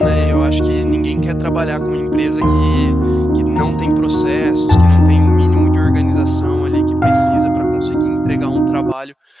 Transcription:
0.01 D#2 D#5
0.32 D#4
0.59 F#4
0.88 D#4
1.17 D#3
1.48 D#4
1.81 F#4
2.12 D#4
2.41 D#2 C6
2.73 C4
3.01 F#4
3.29 D#4
3.56 D#3 A#5
3.86 D#4
4.14 F#4
4.42 D#4
4.69 F2 A5
4.99 D#4
5.27 F#4
5.56 D#4
5.84 C3
6.14 D#4
6.43 F#4
6.73 D#4
7.02 C3 F5
7.33 D#4
7.64 F#4
7.94 D#4
8.25 C3
8.55 D#4
8.86 F#4

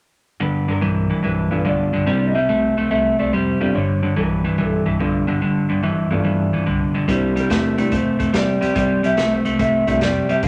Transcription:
0.40 G1 G2 D3 B4
0.68 G2 D3 A#4
0.81 B1 G2 E3
1.10 G2 E3
1.23 B1 G2 E3 B4
1.50 B1 G2 E3 A3 B3 D4 F4
1.65 B1 G2 D3 D5
1.93 B1 G2 D3
2.06 C2 C3 G3 A#3 D4 E4 D5
2.27 D#5
2.34 C2 C3 G3 E5
2.49 C2 C3 A3
2.77 C2 C3 A3
2.91 C2 C3 A3 E5
3.19 C2 C3 A3 D5
3.33 F2 C3 G3 C5
3.59 F1 C3 G3 A3 B3 D4 F4
3.74 G1 G2 D3 C#5
4.03 G2 D3
4.16 B1 G2 E3 B4
4.44 G2 E3
4.58 B1 G2 E3
4.67 A4
4.86 B1 G2 E3
5.00 B1 G2 D3 A3 B3 D4 F4
5.27 B1 G2 D3
5.41 G1 G2 D3
5.69 G1 G2 D3
5.83 G1 G2 E3
6.11 G1 G2 E3 A3 B3 D4 F4
6.24 G1 G2 E3
6.53 G1 G2 E3
6.66 C2 G2 D3
6.94 B1 G2 D3
7.08 C2 C3 G3 A#3 D4 E4, kick, closed hi-hat
7.12 C5
7.36 C3 G3 A#4, closed hi-hat
7.50 E2 C3 A3, snare, closed hi-hat
7.78 C3 G3 A3 A#3 D4 E4, closed hi-hat
7.92 E2 C3 A3 C5, kick, closed hi-hat
8.19 E2 C3 A3, kick, closed hi-hat
8.33 E2 C3 G3 D5, snare, closed hi-hat
8.61 E2 C3 G3, snare, closed hi-hat
8.75 C2 C3 G3 D5, kick, closed hi-hat
9.03 C2 C3 G3 E5, closed hi-hat
9.17 C2 C3 A3, snare, closed hi-hat
9.33 C5
9.45 C2 C3 A3, closed hi-hat
9.59 C2 C3 A3 E5, kick, closed hi-hat
9.86 C2 C3 G3 A3 A#3 D4 E4 E5, kick, closed hi-hat
10.00 F2 C3 G3 D5, snare, closed hi-hat
10.28 F#1 C3 G3 E5, closed hi-hat
10.43 G1 G2 D3 F5, kick, closed hi-hat

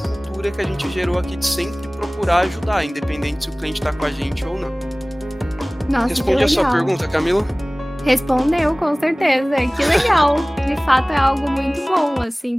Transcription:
Already playing: C#3 E3 G#3 C#4 C#5
0.04 C#2 C#3, kick, closed hi-hat
0.14 closed hi-hat
0.24 C#3, closed hi-hat
0.34 closed hi-hat
0.44 G#3, closed hi-hat
0.54 closed hi-hat
0.64 C#3 E3, kick, closed hi-hat
0.74 closed hi-hat
0.83 C2 C#3, snare, clap, closed hi-hat
0.94 closed hi-hat
1.03 C#2 C#3, kick, closed hi-hat
1.14 C#2, kick, closed hi-hat
1.24 C#4, closed hi-hat
1.44 C#5
1.63 C#3, closed hi-hat
1.73 closed hi-hat
1.83 C#3, closed hi-hat
1.93 closed hi-hat
2.02 G#3, snare, clap, closed hi-hat
2.13 closed hi-hat
2.23 C#2 E3, kick, open hi-hat
2.33 closed hi-hat
2.42 C#3, snare, clap, closed hi-hat
2.53 E2, closed hi-hat
2.63 C#2 C#3, kick, closed hi-hat
2.73 closed hi-hat
2.82 C#4, closed hi-hat
2.89 closed hi-hat
2.96 closed hi-hat
3.02 C#2 C#5, kick
3.22 G#1 C3, kick, closed hi-hat
3.32 closed hi-hat
3.42 C3, closed hi-hat
3.52 closed hi-hat
3.62 G#3, closed hi-hat
3.72 closed hi-hat
3.82 G#1 D#3, kick, closed hi-hat
3.92 closed hi-hat
4.01 C3, snare, clap, closed hi-hat
4.12 closed hi-hat
4.21 G#1 C3, kick, closed hi-hat
4.32 G#1, kick, closed hi-hat
4.42 C4, closed hi-hat
4.62 C5
4.81 C3, closed hi-hat
4.91 closed hi-hat
5.01 C3, closed hi-hat
5.11 closed hi-hat
5.21 G#3, closed hi-hat
5.31 closed hi-hat
5.41 G#1 D#3, kick, closed hi-hat
5.51 closed hi-hat
5.60 G#2 C3, snare, clap, closed hi-hat
5.71 G#1, closed hi-hat
5.80 G#1 C3, kick, closed hi-hat
5.91 closed hi-hat
6.00 C4, closed hi-hat
6.10 D#2
6.20 D#2 C5, kick
6.40 F#1 C#3, kick, closed hi-hat
6.50 closed hi-hat
6.59 C#3, closed hi-hat
6.70 C#3, closed hi-hat
6.80 A3, closed hi-hat
6.90 closed hi-hat
6.99 F#2 F#3, kick, closed hi-hat
7.10 closed hi-hat
7.19 E1 C#3, snare, clap, closed hi-hat
7.30 closed hi-hat
7.39 F#1 C#3, kick, closed hi-hat
7.49 F#1, kick, closed hi-hat
7.59 C#4, closed hi-hat
7.79 C#5
7.99 C#3, closed hi-hat
8.09 closed hi-hat
8.19 C#3, closed hi-hat
8.29 closed hi-hat
8.38 A3, snare, clap, closed hi-hat
8.49 closed hi-hat
8.58 F#1 F#3, kick, open hi-hat
8.69 closed hi-hat
8.79 C#3
8.98 C#3
9.18 C#4
9.38 C#5
9.58 C#2 C#3 E3 C#4 E4 G#4, kick, closed hi-hat, crash
9.68 closed hi-hat
9.78 closed hi-hat
9.87 C#2 G#4, kick, closed hi-hat
9.97 F#4, closed hi-hat
10.17 E4, closed hi-hat
10.28 closed hi-hat
10.37 snare, clap, closed hi-hat
10.48 closed hi-hat
10.57 C#2 C#4, kick, closed hi-hat
10.67 closed hi-hat
10.77 C#2 E4, kick, closed hi-hat
10.97 C#2 F#4, kick, closed hi-hat
11.17 C#2 G#4, kick, closed hi-hat
11.27 closed hi-hat
11.37 closed hi-hat
11.47 E4, closed hi-hat
11.56 C2 C#4, closed hi-hat
11.67 C#2
11.76 open hi-hat
11.87 E4, closed hi-hat
11.96 snare, clap, closed hi-hat
12.06 closed hi-hat
12.16 C#2 E4, kick, closed hi-hat

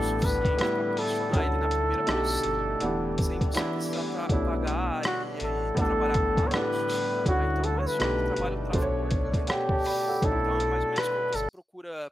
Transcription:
Already playing: A1 A2 D3 G3 A3 B3 D4 E4 A4
0.22 B4, kick, closed hi-hat
0.45 kick, closed hi-hat
0.57 A2 G3 B3 E4, closed hi-hat
0.61 cross-stick
0.97 A4, open hi-hat
1.31 D2 D3 C#4 E4 F#4, kick, closed hi-hat
1.36 A4
1.71 closed hi-hat
2.06 B1 B2 A3 B3 D4 D#4 G4 D5, cross-stick, closed hi-hat
2.43 G1, closed hi-hat
2.80 E1 E3 G3 B3 D4 G4, closed hi-hat
3.18 kick, closed hi-hat
3.41 kick, closed hi-hat
3.54 E3 B3 D4 E4, cross-stick, closed hi-hat
3.93 open hi-hat
4.29 B1 B2 D3 A3 C#4 D4 E4 C#5, kick, closed hi-hat
4.33 E4
4.67 closed hi-hat
5.03 F#4, cross-stick, closed hi-hat
5.40 A1 A4, closed hi-hat
5.75 A1 A2 G3 B3 D4, kick, closed hi-hat
5.80 A4
6.14 kick, closed hi-hat
6.37 kick, closed hi-hat
6.47 A2 C#5, closed hi-hat
6.52 G3 B3 D4 B4, cross-stick
6.89 open hi-hat
7.25 D2 D3 C#4 E4 F#4, kick, closed hi-hat
7.64 A4, closed hi-hat
7.79 C#5
7.87 B4
7.99 B1 B2 A3 B3 D4 D#4, cross-stick, closed hi-hat
8.03 G4
8.36 G1, closed hi-hat
8.72 B1 B2 D3 A3 D4 C5 C#5 F#5, kick, closed hi-hat
8.82 C#5
9.11 kick, closed hi-hat
9.34 kick, closed hi-hat
9.47 G4 A4 F#5, cross-stick, closed hi-hat
9.69 C#5 A5, kick
9.86 D5 B5, open hi-hat
10.08 A4 F#5
10.21 B1 B2 A3 C#4 D4 D#4 A4, kick, closed hi-hat
10.31 E4
10.60 closed hi-hat
10.96 B4, cross-stick, closed hi-hat
11.33 G1 A4, closed hi-hat

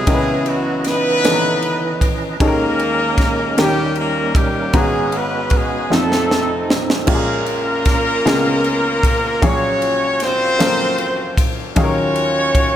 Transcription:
Already playing: G#3 B3 E4 G#4
0.07 C#2 C#3 E3 C#4 E4 A#4 D#5, kick, ride
0.14 B4
0.46 F#3 F#4, ride
0.84 B3 D#4 E4 B4, snare, ride
1.24 E3 C#4 A4 D#5, snare, ride
1.32 A#5
1.62 ride
2.01 kick, ride
2.40 D#2 D#3 G#3 A#3 C#4 D#4 G#4 A4 A#4, kick, ride
2.48 A#4
2.80 ride
3.18 kick, snare, ride
3.57 D#2 D#3 G3 A#3 C#4 D#4 G4 A#4, snare, ride
3.95 A#3 A#4, ride
4.35 G3 G4, kick, ride
4.73 G#1 G#2 G#3 B3 C#4 F#4 G#4 B4 A#5, kick, ride
5.12 B3 B4, ride
5.50 G#3 G#4, kick, ride
5.90 F1 F2 F3 A3 C4 D#4 F4 A4, snare
6.12 snare
6.31 snare
6.70 snare
6.90 snare
7.06 A#1 A#2 G#3 A#3 C#4 F4 G4, kick, crash
7.11 A#3 C#4 F4 G#4 A#4
7.46 ride
7.85 kick, snare, ride
8.25 C#2 C#3 G#3 B3 C#4 F4 G#4, snare, ride
8.64 ride
9.03 kick, ride
9.42 A#1 A#2 F#3 A#3 C#4 F4 F#4 G#4 C#5 F5, kick, ride
9.82 ride
10.20 C4 F4 F#4 C5, snare, ride
10.59 F#3 A#3 C#4 A4 F5, snare, ride
10.67 A#4
10.98 ride
11.37 kick, ride
11.76 D#2 D#3 F#3 C#4 D#4 F4 G#4 C#5 F5, kick, ride
11.80 F#4
11.84 A#4
12.16 ride
12.55 kick, ride

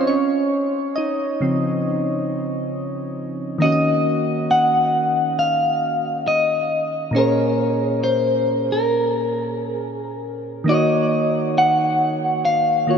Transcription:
Already playing: C4 C#4 C#5 D#5 F5
0.00 C5
0.07 C#4 C#5
0.96 D#4 D#5
1.40 C#3 F3 C4
3.58 D#3 A#3 C#4 D#5
3.64 F#4 D#5
3.72 D#5
4.51 F#5
5.39 F5
6.28 D#5
7.11 A#2 A#3 C#4
7.16 G#4 A#4 C#5
8.04 C5
8.72 A#4
9.71 G#4
10.64 D#3 A#3 D#4
10.69 F#4 C#5 D#5
11.58 F#5
12.45 F5
12.87 D#3 A#3 F4 F#4 C#5

